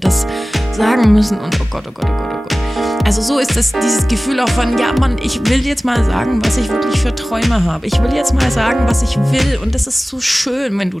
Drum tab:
CP |--x---x-|--x---x-|--x---x-|--x---x-|
SD |--o---o-|--o---o-|--o---o-|--o---o-|
BD |o-o-o-o-|o-o-o-o-|o-o-o-o-|o-o-o-o-|

CP |--x---x-|
SD |--o---o-|
BD |o-o-o-o-|